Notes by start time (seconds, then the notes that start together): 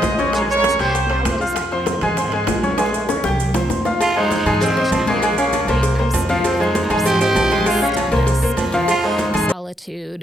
Already playing: G#3 G#4 C5 D#5 G#5
0.02 A#1, high bongo, low bongo, high conga, high timbale, low timbale, maracas
0.19 C#4 C#5 C#6, high conga, maracas
0.33 G#3 G#4 A#4 C#5 G#5, high bongo, high conga, high timbale, maracas
0.49 A#4 C#5, high bongo, high conga
0.64 C#4 C#5 C#6, high bongo, high conga, high timbale, low timbale, maracas
0.79 C2 G4 C5 G5 G6, high bongo, high conga, high timbale, maracas
0.95 high bongo, high conga, maracas
1.10 C4 C5 C6, high bongo, high conga, high timbale
1.25 F2, high bongo, low bongo, high conga, high timbale, low timbale, maracas
1.41 F4 F5 F6, maracas
1.56 high bongo, high conga, high timbale, maracas
1.71 C4 C5 C6, high bongo, high conga
1.86 high bongo, high conga, high timbale, low timbale, maracas
2.01 G#2 G#3 G#4 G#5, high bongo, low conga, high timbale, maracas
2.17 C4 C5 C6, high bongo, high conga, low conga, maracas
2.32 G#3 G#4 G#5, high bongo, high conga, high timbale
2.47 A#1, high bongo, low bongo, high conga, high timbale, low timbale, maracas
2.63 C#4 C#5 C#6, high conga, maracas
2.78 G#3 G#4 G#5, high bongo, high conga, high timbale, maracas
2.94 high bongo, high conga, maracas
3.09 C#4 C#5 C#6, high bongo, high conga, maracas
3.24 C2 G4 G5 G6, high bongo, high conga, maracas
3.40 high conga, maracas
3.54 C4 C5 C6, low bongo, low timbale, maracas
3.69 F2, low bongo, low timbale, maracas
3.85 F4 F5 F6, low bongo, low timbale, maracas
4.00 F4, cowbell, high conga, low agogo, maracas
4.16 G#3 D#4 G#4 C5, high conga, low agogo
4.31 cowbell, high conga, low timbale, maracas
4.46 G#2 G#3 G#4 G#5, cowbell, low conga, low agogo, maracas
4.61 C4 C5 D#5, cowbell, high conga, low conga, low agogo, maracas
4.77 C4 C5 D#5, cowbell, high conga
4.91 A#1 C4, cowbell, high conga, low timbale, low agogo, maracas
5.07 G#3 A#3 G#4 G#5, cowbell, high conga, maracas
5.22 G#3 G#4 G#5, cowbell, high conga, low agogo, maracas
5.38 C#4 C#5 F5, high conga, maracas
5.53 cowbell, high conga, low timbale, low agogo, maracas
5.68 C2 A#3 A#4 C5, cowbell, high conga, low agogo, maracas
5.83 cowbell, high conga, maracas
5.99 A#3 A#4 C5, high conga, low agogo
6.14 F2, cowbell, low timbale, low agogo, maracas
6.29 F3 F4 F5, cowbell, high conga, maracas
6.44 C4, cowbell, high conga, low agogo, maracas
6.60 G#3 D#4 G#4 C5, high conga, low agogo
6.75 cowbell, high conga, low timbale, maracas
6.90 G#2 G#3 G#4 G#5, cowbell, low conga, low agogo, maracas
7.05 C4 G4 C5 D#5, cowbell, high conga, low conga, low agogo, maracas
7.21 C4 G4 C5 D#5, cowbell, high conga, maracas
7.35 A#1, cowbell, high conga, low timbale, low agogo, maracas
7.51 G#3 G#4 G#5, cowbell, high conga, maracas
7.66 G#3 F4 G#4 G#5, cowbell, high conga, low agogo, maracas
7.82 C#4 C#5 F5, high conga
7.97 cowbell, high conga, low timbale, low agogo, maracas
8.11 C2 A#3 A#4 C5, cowbell, high conga, low agogo, maracas
8.27 cowbell, high conga, maracas
8.42 E2 A#3 A#4 C5, high conga, low agogo
8.57 F2, cowbell, high conga, low timbale, low agogo, maracas
8.72 F3 F4 F5, cowbell, high conga, maracas
8.88 F4, cowbell, high conga, low agogo, maracas
9.03 G#3 D#4 G#4 C5, high conga, low agogo
9.19 cowbell, high conga, low timbale, maracas
9.33 G#2 G#3 G#4 G#5, cowbell, low conga, low agogo, maracas
9.49 low agogo